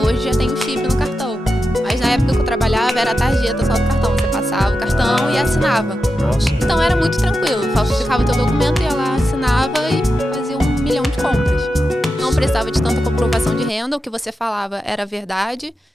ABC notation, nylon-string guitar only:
X:1
M:4/4
L:1/16
Q:1/4=105
K:Emix
V:1 name="Nylon-string guitar"
F3 F z F2 c z2 f2 B z C2 | F3 F z F2 c z2 f2 B z C2 | F3 F z F2 c z2 B c G z F z | F3 F z F2 c z2 f2 B z C2 |
F3 F z F2 c z2 f2 B z C2 | F3 F z F2 c z2 f2 B z C2 |]